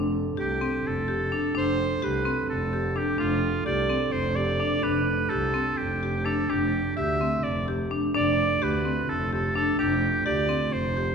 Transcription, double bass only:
0.00 0.30 F1 medium
0.38 0.78 C2 medium
0.85 1.44 F1 medium
1.55 1.95 F1 medium
2.02 2.41 C2 medium
2.49 3.08 F1 medium
3.19 3.58 F1 medium
3.65 4.05 C2 medium
4.13 4.72 F1 medium
4.84 5.23 F1 medium
5.30 5.70 C2 medium
5.77 6.38 F1 medium
6.50 6.89 F1 medium
6.97 7.37 D2 medium
7.44 8.03 F1 medium
8.16 8.54 F1 medium
8.62 9.01 D2 medium
9.08 9.67 F1 medium
9.78 10.18 F1 medium
10.25 10.65 D2 medium
10.73 11.15 F1 medium

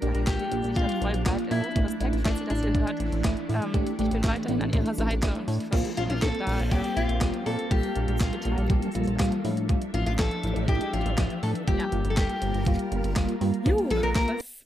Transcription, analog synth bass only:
0.02 0.13 A#1 medium
0.15 0.25 A#1 medium
0.27 0.38 A#1 loud
0.52 0.63 A#1 loud
0.64 0.75 A#1 loud
0.76 0.87 A#1 loud
1.01 1.12 A#1 loud
1.14 1.25 A#1 medium
1.26 1.37 A#1 loud
1.51 1.62 A#2 loud
1.76 1.87 A1 loud
2.01 2.11 A1 loud
2.13 2.24 A1 medium
2.26 2.36 A1 loud
2.50 2.61 A1 loud
2.63 2.73 A1 loud
2.75 2.86 A1 loud
3.00 3.11 A1 medium
3.12 3.23 A1 loud
3.25 3.35 A1 loud
3.49 3.60 A2 loud
3.74 3.85 A1 loud
3.99 4.10 A1 medium
4.11 4.22 A1 loud
4.24 4.35 A1 loud
4.49 4.59 A1 loud
4.61 4.72 A1 loud
4.73 4.84 A1 loud
4.98 5.09 A1 loud
5.11 5.21 A1 medium
5.23 5.34 A1 loud
5.48 5.59 A2 loud
5.73 5.83 A#1 loud
5.97 6.08 A#1 loud
6.10 6.21 A#1 loud
6.22 6.33 A#1 medium
6.47 6.58 A#1 loud
6.60 6.70 A#1 loud
6.71 6.82 A#1 loud
6.97 7.07 A#1 loud
7.09 7.20 A#1 medium
7.21 7.32 A#1 loud
7.46 7.57 A#2 loud
7.71 7.82 A#1 loud
7.96 8.07 A#1 loud
8.08 8.19 A#1 loud
8.21 8.31 A#1 loud
8.45 8.56 A#1 loud
8.58 8.68 A#1 loud
8.70 8.81 A#1 loud
8.95 9.06 A#1 loud
9.07 9.18 A#1 loud
9.20 9.30 A#1 loud
9.44 9.77 A2 loud
9.94 10.05 A1 loud
10.06 10.17 A1 loud
10.19 10.30 A1 loud
10.44 10.54 A1 loud
10.56 10.67 A1 loud
10.68 10.79 A1 loud
10.93 11.04 A1 medium
11.06 11.16 A1 loud
11.18 11.29 A1 loud
11.43 11.54 A2 loud
11.68 11.78 G1 loud
11.92 12.03 G1 loud
12.05 12.16 G1 loud
12.17 12.28 G1 loud
12.42 12.53 G1 loud
12.54 12.65 G1 loud
12.66 12.77 G1 loud
12.92 13.02 G1 loud
13.04 13.15 G1 loud
13.16 13.27 G1 medium
13.41 13.52 G2 loud
13.66 13.77 A#1 loud
13.91 14.01 A#1 loud
14.03 14.14 A#1 loud
14.16 14.26 A#1 loud

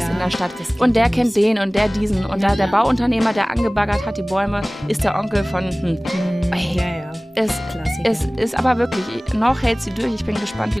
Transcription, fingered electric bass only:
0.00 0.31 A1 medium
0.89 1.22 A1 medium
1.78 2.10 G1 medium
2.13 2.30 C2 medium
2.49 2.66 D2 medium
2.85 3.18 A1 medium
3.56 muted fingered electric bass stroke soft
3.76 4.43 D2 medium
4.47 4.62 A1 medium
4.82 5.37 D3 medium
5.35 5.68 D2 medium
5.71 6.04 D2 medium
6.61 6.94 D2 medium
7.49 7.82 C2 medium
7.85 8.03 D2 medium
8.21 8.39 A1 medium
8.57 8.90 E2 medium
9.28 muted fingered electric bass stroke soft
9.49 10.16 A1 medium
10.20 10.35 E2 medium
10.54 10.77 A2 medium

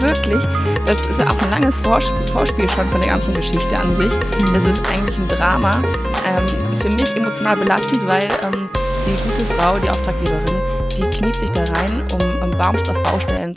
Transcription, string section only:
0.00 1.81 C#3 medium
0.00 5.25 G#3 medium
0.11 1.82 D#3 medium
0.11 1.82 D#4 medium
1.84 5.26 C3 medium
1.84 5.26 F3 medium
1.84 6.98 F4 medium
5.29 7.00 C#3 medium
5.29 8.71 G#3 medium
5.29 7.00 A#3 medium
7.02 8.73 C#3 medium
7.02 8.73 D#3 medium
7.02 8.73 D#4 medium

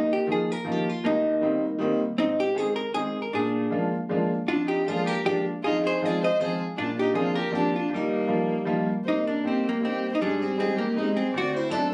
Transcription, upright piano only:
0.00 0.18 D#2 medium
0.27 0.47 D#3 medium
0.27 0.47 F3 medium
0.27 0.48 A#3 medium
0.27 0.48 D#4 medium
0.27 0.48 F4 medium
0.64 0.85 D#3 medium
0.64 0.85 F3 medium
0.64 0.85 A#3 medium
0.64 0.86 D#4 medium
0.64 0.86 F4 medium
1.04 1.33 D#2 medium
1.41 1.62 D#3 medium
1.41 1.62 G3 medium
1.41 1.62 A#3 medium
1.41 1.62 C4 medium
1.41 1.62 D#4 medium
1.79 1.99 D#3 loud
1.79 1.99 G3 medium
1.79 2.00 A#3 medium
1.79 2.00 C4 medium
1.79 2.01 D#4 loud
2.18 2.47 G#2 medium
2.55 2.75 D#3 medium
2.55 2.75 G#3 medium
2.55 2.76 C4 medium
2.55 2.76 D#4 medium
2.55 2.76 G#4 loud
2.94 3.14 D#3 medium
2.94 3.14 G#3 medium
2.94 3.14 C4 medium
2.94 3.15 D#4 medium
2.94 3.15 G#4 medium
3.33 3.62 A#2 medium
3.70 3.91 F3 medium
3.70 3.91 G#3 medium
3.70 3.91 A#3 medium
3.70 3.91 D4 medium
3.70 3.92 F4 medium
4.09 4.30 F3 medium
4.09 4.30 G#3 medium
4.09 4.30 A#3 medium
4.09 4.30 D4 medium
4.09 4.30 F4 medium
4.49 4.78 F2 medium
4.88 5.08 F3 medium
4.88 5.08 G#3 medium
4.88 5.08 A#3 medium
4.88 5.08 D4 medium
4.88 5.09 F4 medium
5.25 5.45 F3 medium
5.25 5.46 G#3 medium
5.25 5.46 A#3 medium
5.25 5.46 D4 medium
5.25 5.46 F4 medium
5.64 5.93 F2 medium
6.02 6.22 F3 medium
6.02 6.22 G#3 medium
6.02 6.22 C4 medium
6.02 6.22 D#4 medium
6.02 6.23 F4 medium
6.40 6.60 F3 medium
6.40 6.60 G#3 medium
6.40 6.60 C4 medium
6.40 6.61 D#4 medium
6.40 6.61 F4 medium
6.78 7.06 A#2 medium
7.13 7.34 F3 medium
7.13 7.34 A#3 medium
7.13 7.35 C4 medium
7.13 7.35 D4 medium
7.13 7.35 F4 medium
7.51 7.72 F3 medium
7.51 7.72 A#3 medium
7.51 7.72 C4 medium
7.51 7.72 D4 medium
7.51 7.73 F4 medium
7.89 8.19 D#2 medium
8.27 8.48 F3 medium
8.27 8.48 G3 medium
8.27 8.48 A#3 medium
8.27 8.49 D#4 medium
8.27 8.49 F4 medium
8.65 8.87 F3 medium
8.65 8.87 G3 medium
8.65 8.87 A#3 medium
8.65 8.87 D#4 medium
8.65 8.87 F4 medium
9.05 9.34 C3 soft
9.44 9.64 G3 medium
9.44 9.64 A#3 medium
9.44 9.64 C4 medium
9.44 9.65 D#4 medium
9.81 10.02 G3 medium
9.81 10.02 A#3 medium
9.81 10.02 C4 medium
9.81 10.03 D#4 medium
10.22 10.50 G#2 medium
10.58 10.78 G3 medium
10.58 10.78 G#3 medium
10.58 10.79 C4 medium
10.58 10.79 D#4 medium
10.96 11.16 G3 medium
10.96 11.16 G#3 medium
10.96 11.17 C4 medium
10.96 11.17 D#4 medium
11.34 11.62 D2 medium
11.70 11.91 F#3 medium
11.70 11.91 A3 medium
11.70 11.92 C4 medium
11.70 11.92 D4 medium

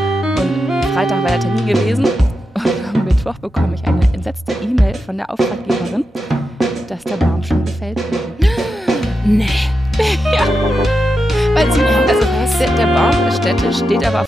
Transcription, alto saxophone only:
0.00 0.22 G4 loud
0.23 0.41 D#4 medium
0.40 0.70 C#4 medium
0.69 0.87 F4 medium
0.85 1.68 G4 medium
10.25 10.44 D#5 medium
10.42 10.72 D5 medium
10.71 10.89 B4 loud
10.87 11.16 C5 loud
11.17 11.35 A#4 medium
11.34 11.63 G#4 medium
11.62 11.80 A#4 loud
11.79 12.08 C5 loud
12.08 12.26 G#4 loud
12.25 12.53 F#4 medium
12.54 13.55 F4 loud
14.07 14.26 C#5 medium

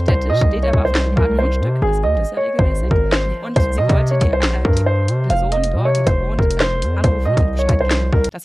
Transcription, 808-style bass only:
0.08 0.31 C2 loud
0.30 0.41 C3 loud
0.41 0.72 C2 loud
0.73 1.15 C2 loud
1.17 1.62 C2 loud
1.60 1.81 C3 loud
1.82 2.05 G#1 loud
2.04 2.17 D#2 loud
2.15 2.25 G#1 loud
2.59 2.82 G#1 loud
2.81 2.90 C2 loud
2.91 3.33 G#1 loud
3.56 3.79 C2 loud
3.78 3.89 C3 loud
3.89 4.20 C3 loud
4.21 4.45 C2 loud
4.43 4.56 A#1 loud
4.55 4.64 C2 loud
4.65 5.10 G2 loud
5.08 5.29 C3 medium
5.30 5.75 F1 loud
5.73 6.05 C3 loud
6.07 6.30 F1 loud
6.28 6.38 G#1 loud
6.39 6.84 F1 loud
6.82 7.03 F2 loud
7.04 7.27 C2 loud
7.26 7.36 C3 loud
7.37 7.68 C2 loud
7.69 8.11 C2 loud
8.13 8.29 C2 loud

